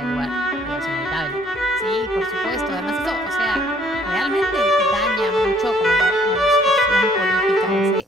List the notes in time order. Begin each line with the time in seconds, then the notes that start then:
0.02 B3
0.28 F#4
0.53 C#4
0.68 D4
0.80 E4
1.05 F#4
1.32 G4
1.46 F#4
1.58 B4
1.82 A4
2.07 G4
2.21 F#4
2.32 F#4
2.44 E4
2.56 D4
2.69 C#4
2.80 D4
3.04 E4
3.29 F#4
3.55 C#4
3.67 D4
3.80 E4
4.05 F#4
4.29 G4
4.42 F#4
4.54 D5
4.80 C#5
5.06 B4
5.19 A4
5.32 A4
5.45 G4
5.56 A4
5.84 B4
6.00 F#5
6.12 A4
6.38 D5
6.63 C#5
6.78 B4
6.89 B4
7.02 A4
7.15 F#4
7.43 G4
7.56 A4
7.68 G3
7.95 A4